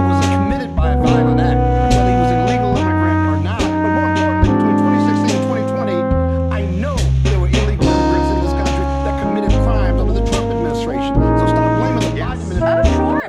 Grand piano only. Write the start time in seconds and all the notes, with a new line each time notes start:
Already playing: F#3 C#4 E4 A#4
1.01 D#3 B3
1.08 C#4 A#4
4.46 E3 G#3 C4 F#4
7.79 C#3 D#3 C5
7.84 F4
9.22 G#3 D#4
11.15 E3 A#3 C#4 G#4
12.84 D#3 B3 C#4
12.89 G4